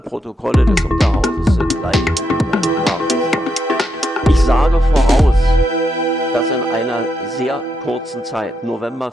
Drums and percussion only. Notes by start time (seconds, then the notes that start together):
0.54 kick, percussion blips
0.67 mid tom
0.77 cross-stick, closed hi-hat, percussion blips
1.01 kick, snare
1.14 percussion blips
1.24 cross-stick, closed hi-hat
1.47 kick, mid tom
1.60 cross-stick
1.70 closed hi-hat, percussion blips
1.93 kick, snare, closed hi-hat
2.07 cross-stick, percussion blips
2.17 closed hi-hat
2.30 percussion blips
2.40 kick
2.53 cross-stick, mid tom
2.63 closed hi-hat
2.87 kick, cross-stick, snare, percussion blips
3.10 closed hi-hat
3.33 kick, cross-stick, percussion blips
3.46 percussion blips
3.56 closed hi-hat
3.80 kick, cross-stick, snare, closed hi-hat
4.03 closed hi-hat, percussion blips
4.16 cross-stick
4.26 kick
4.96 snare
5.09 snare
5.19 kick